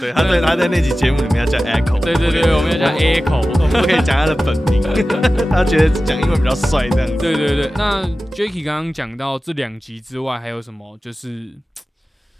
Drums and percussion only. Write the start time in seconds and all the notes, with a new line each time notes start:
0.18 kick, low conga, shaker
0.34 shaker
0.47 high conga, shaker
0.62 cross-stick, high conga, shaker
0.75 kick, shaker
0.90 shaker
1.02 low conga
1.18 shaker
1.30 kick, low conga, shaker
1.46 shaker
1.59 high conga, shaker
1.74 cross-stick, shaker
1.86 kick, shaker
2.02 shaker
2.15 cross-stick, shaker
2.30 high conga, shaker
2.43 kick, low conga, shaker
2.58 shaker
2.71 high conga, shaker
2.86 cross-stick, high conga, shaker
2.99 kick, shaker
3.14 shaker
3.27 cross-stick, low conga
3.42 shaker
3.54 kick, low conga, shaker
3.70 shaker
3.83 high conga, shaker
3.98 shaker
4.11 kick, cross-stick, shaker
4.26 shaker
4.39 cross-stick, shaker
4.54 high conga, shaker
4.67 kick, low conga, shaker
4.82 shaker
4.95 high conga, shaker
5.10 cross-stick, high conga, shaker
5.23 kick, shaker
5.38 shaker
5.51 low conga
5.66 shaker
5.79 kick, low conga, shaker
5.95 shaker
6.07 high conga, shaker
6.23 cross-stick, shaker
6.35 kick, shaker
6.50 shaker
6.63 cross-stick, shaker
6.79 high conga, shaker
6.91 kick, low conga, shaker
7.07 shaker
7.19 high conga, shaker
7.34 cross-stick, high conga, shaker
7.47 kick, shaker
7.63 shaker
7.75 cross-stick, low conga, shaker
7.91 shaker
8.03 kick, low conga, shaker
8.19 shaker
8.32 high conga, shaker
8.47 cross-stick, shaker
8.59 kick, high tom, shaker
8.75 mid tom, shaker
8.87 mid tom, high conga, shaker
9.03 floor tom, high conga, shaker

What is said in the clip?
对，他在他在那集节目里面要叫 Echo。对对对，我们要叫 Echo，我们不可以讲他的本名，他觉得讲英文比较帅这样子。对对对，那 Jacky 刚刚讲到这两集之外，还有什么？就是，